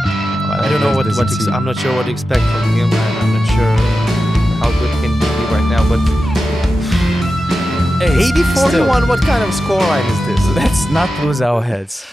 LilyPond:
<<
  \new Staff \with { instrumentName = "Lead electric guitar" } { \time 4/4 \key g \lydian \tempo 4 = 105 e''2. r4 | e''8 cis''4. a'8 b'8 cis''8 cis''8 | d''2. r4 | c''8 e''4. f''4 f''4 |
d''4 cis''8 b'2 r8 | }
  \new Staff \with { instrumentName = "Overdriven electric guitar" } { \clef bass \time 4/4 \key g \lydian <g, d g>8 <g, d>8 <g, d g>8 <g, d>8 <g, d>8 <g, d>8 <g, d g>8 <g, d>8 | <a, e g>8 <a, e>8 <a, e g>8 <a, e>8 <a, e>8 <a, e g>8 <a, e>8 <a, e>8 | <d a d'>8 <d a>8 <d a d'>8 <d a>8 <d a>8 <d a>8 <d a d'>8 <d a>8 | <f, c f>8 <f, c>8 <f, c f>8 <f, c>8 <f, c>8 <f, c f>8 <f, c>8 <f, c>8 |
<g, d g>8 <g, d>8 <g, d g>8 <g, d>8 <g, d>8 <g, d>8 <g, d g>8 <g, d>8 | }
  \new Staff \with { instrumentName = "Fingered electric bass" } { \clef bass \time 4/4 \key g \lydian g,4. g,8 g,2 | a,4. a,8 a,2 | d,4. d,8 d,2 | f,4. f,8 f,2 |
g,4. g,8 g,4 r4 | }
  \new DrumStaff \with { instrumentName = "Drums" } \drummode { \time 4/4 r4 r4 r4 r4 | <hho bd>8 hho8 <hho sn>8 hho8 <hho bd>8 <hho bd>8 <hho sn>8 <hho bd>8 | <hho bd>8 hho8 <hho sn>8 hho8 <hho bd>8 <hho bd>8 <hho sn>8 <hho bd>8 | <hho bd>8 hho8 <hho sn>8 hho8 <hho bd>8 <hho bd>8 <hho sn>8 <hho bd>8 |
<hho bd>8 <hho sn>8 <hho sn>8 hho8 <hho bd>8 <hho bd>8 r4 | }
>>